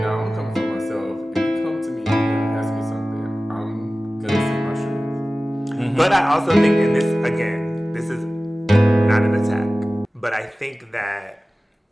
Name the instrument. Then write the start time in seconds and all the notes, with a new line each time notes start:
nylon-string guitar
Already playing: A2 A4
0.55 C4 E4
1.35 C4 E4
2.06 A2 C#4
2.12 E4
4.29 C#3 A3
4.35 E4
6.50 E3 G#3
6.56 E4
8.69 G#2 B3
8.75 E4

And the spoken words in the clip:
Now, I'm coming from myself. If you come to me, you're gonna ask me something. I'm gonna say my truth. But I also think, and this again, this is not an attack, but I think that